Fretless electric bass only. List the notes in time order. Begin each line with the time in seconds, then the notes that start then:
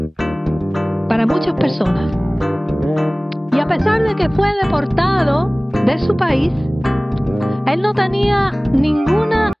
0.19 D#2
0.46 D#2
0.60 G2
1.17 muted fretless electric bass stroke
1.30 D#3
1.45 muted fretless electric bass stroke
1.57 C3
1.86 A#1
1.99 D#2
2.12 A#1
2.40 G2
2.68 D2
2.82 D#3
3.66 muted fretless electric bass stroke
3.79 G2
3.94 D2
4.08 muted fretless electric bass stroke
4.22 A#1
4.35 G#1
4.63 G#1
4.90 G#1
5.05 C2
5.60 muted fretless electric bass stroke
5.74 G#2
5.88 muted fretless electric bass stroke
6.01 F2
6.29 D#2
6.43 G#1
6.57 D#2
6.85 C2
7.12 G1
7.27 G#2
8.10 muted fretless electric bass stroke
8.23 C2
8.37 G1
8.50 muted fretless electric bass stroke
8.65 A#1
8.78 D#2
9.06 D#2
9.34 D#2
9.48 G2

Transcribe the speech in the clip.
Para muchas personas. Y a pesar de que fue deportado de su país, él no tenía ninguna